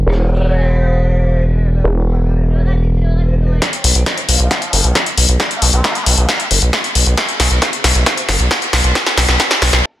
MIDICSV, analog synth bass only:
0, 0, Header, 1, 2, 480
1, 0, Start_track
1, 0, Tempo, 444444
1, 70, Time_signature, 4, 2, 24, 8
1, 10646, End_track
2, 0, Start_track
2, 0, Title_t, "Analog synth bass"
2, 0, Program_c, 0, 38
2, 70, Note_on_c, 0, 28, 85
2, 1966, Note_off_c, 0, 28, 0
2, 1989, Note_on_c, 0, 28, 85
2, 3885, Note_off_c, 0, 28, 0
2, 4149, Note_on_c, 0, 35, 87
2, 4235, Note_off_c, 0, 35, 0
2, 4269, Note_on_c, 0, 35, 76
2, 4355, Note_off_c, 0, 35, 0
2, 4629, Note_on_c, 0, 35, 85
2, 4715, Note_off_c, 0, 35, 0
2, 4749, Note_on_c, 0, 35, 80
2, 4835, Note_off_c, 0, 35, 0
2, 5109, Note_on_c, 0, 30, 90
2, 5195, Note_off_c, 0, 30, 0
2, 5229, Note_on_c, 0, 35, 82
2, 5315, Note_off_c, 0, 35, 0
2, 5590, Note_on_c, 0, 35, 91
2, 5676, Note_off_c, 0, 35, 0
2, 5710, Note_on_c, 0, 35, 79
2, 5796, Note_off_c, 0, 35, 0
2, 6069, Note_on_c, 0, 35, 95
2, 6155, Note_off_c, 0, 35, 0
2, 6190, Note_on_c, 0, 35, 81
2, 6276, Note_off_c, 0, 35, 0
2, 6549, Note_on_c, 0, 35, 88
2, 6635, Note_off_c, 0, 35, 0
2, 6670, Note_on_c, 0, 35, 82
2, 6756, Note_off_c, 0, 35, 0
2, 7030, Note_on_c, 0, 30, 89
2, 7116, Note_off_c, 0, 30, 0
2, 7150, Note_on_c, 0, 35, 80
2, 7235, Note_off_c, 0, 35, 0
2, 7510, Note_on_c, 0, 35, 91
2, 7595, Note_off_c, 0, 35, 0
2, 7630, Note_on_c, 0, 35, 82
2, 7716, Note_off_c, 0, 35, 0
2, 7990, Note_on_c, 0, 35, 90
2, 8076, Note_off_c, 0, 35, 0
2, 8110, Note_on_c, 0, 35, 81
2, 8196, Note_off_c, 0, 35, 0
2, 8469, Note_on_c, 0, 35, 91
2, 8555, Note_off_c, 0, 35, 0
2, 8589, Note_on_c, 0, 35, 82
2, 8675, Note_off_c, 0, 35, 0
2, 8950, Note_on_c, 0, 30, 93
2, 9035, Note_off_c, 0, 30, 0
2, 9069, Note_on_c, 0, 35, 81
2, 9155, Note_off_c, 0, 35, 0
2, 9429, Note_on_c, 0, 35, 89
2, 9515, Note_off_c, 0, 35, 0
2, 9549, Note_on_c, 0, 35, 83
2, 9635, Note_off_c, 0, 35, 0
2, 9909, Note_on_c, 0, 35, 96
2, 9995, Note_off_c, 0, 35, 0
2, 10029, Note_on_c, 0, 35, 84
2, 10115, Note_off_c, 0, 35, 0
2, 10389, Note_on_c, 0, 35, 90
2, 10475, Note_off_c, 0, 35, 0
2, 10509, Note_on_c, 0, 35, 83
2, 10595, Note_off_c, 0, 35, 0
2, 10646, End_track
0, 0, End_of_file